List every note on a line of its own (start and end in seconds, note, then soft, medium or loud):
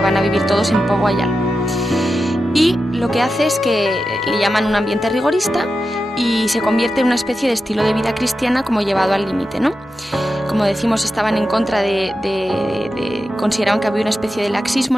0.00 0.30 A1 loud
0.00 0.70 A1 medium
0.00 0.70 A2 medium
0.00 0.71 D3 medium
0.00 0.69 E3 medium
0.00 0.69 A3 medium
0.00 0.76 A3 medium
0.00 0.74 B3 medium
0.00 0.32 C#4 medium
0.00 0.38 D4 medium
0.00 0.76 E4 medium
0.00 0.68 G4 loud
0.00 0.75 A4 medium
0.00 0.76 B4 loud
0.00 0.37 C#5 medium
0.00 0.35 D5 loud
0.00 0.67 E5 medium
0.33 0.71 F#2 medium
0.33 0.71 D5 medium
0.38 0.73 D4 medium
0.66 0.73 F4 medium
0.71 1.87 B1 loud
0.71 3.05 B2 medium
0.71 3.07 D3 medium
0.71 3.06 B3 medium
0.71 1.84 B3 medium
0.71 1.85 D4 medium
0.71 2.68 F#4 loud
0.71 3.41 B4 medium
0.71 2.65 D5 medium
0.75 3.06 B1 medium
0.75 2.66 F#4 medium
1.90 2.65 F#2 medium
1.90 3.01 B3 medium
1.90 3.02 D4 medium
1.90 3.02 E4 medium
2.69 3.06 B1 medium
3.07 5.40 A1 soft
3.07 5.40 A2 soft
3.07 4.19 A3 medium
3.07 4.20 G#4 medium
3.07 3.87 C#5 medium
3.07 4.20 C#5 medium
3.86 4.60 B4 medium
4.27 5.37 A3 medium
4.27 5.37 A4 soft
4.27 5.37 C#5 medium
4.58 4.65 G#4 medium
4.63 5.44 A4 medium
5.43 7.75 E2 soft
5.43 7.75 E3 soft
5.43 6.55 G#3 medium
5.43 6.55 E4 medium
5.43 6.22 G#4 medium
5.43 6.55 D5 medium
6.21 7.39 B4 medium
6.61 7.71 G#3 medium
6.61 7.72 E4 soft
6.61 7.72 D5 medium
7.79 10.10 D2 medium
7.79 10.10 D3 medium
7.79 8.89 A3 medium
7.79 8.89 D4 medium
7.79 8.89 B4 medium
8.94 10.06 A3 medium
8.94 10.06 D4 medium
8.94 10.06 B4 medium
10.12 12.45 D2 medium
10.12 12.45 D3 medium
10.12 11.23 F#3 medium
10.12 11.24 D4 medium
10.12 11.24 C#5 medium
11.31 12.42 F#3 medium
11.31 12.42 D4 medium
11.31 12.43 C#5 medium
11.71 12.07 F#5 medium
12.09 12.46 G#5 medium
12.48 14.81 A1 soft
12.48 14.81 A2 soft
12.48 13.64 G#3 soft
12.48 12.80 C#4 medium
12.48 13.60 G#4 medium
12.48 13.61 C#5 medium
12.81 12.88 C#4 soft
12.91 13.30 B3 medium
13.29 13.69 A3 medium
13.66 14.08 G#3 medium
13.66 14.77 C#4 soft
13.66 14.78 G#4 soft
13.66 14.78 C#5 medium
14.08 14.44 A3 medium
14.49 14.85 G#3 soft
14.49 14.85 B3 medium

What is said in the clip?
van a vivir todos en Poguayal y lo que hace es que eh, le llaman un ambiente rigorista y se convierte en una especie de estilo de vida cristiana como llevado al límite, ¿no? Como decimos, estaban en contra de, de, consideraban que había una especie de laxismo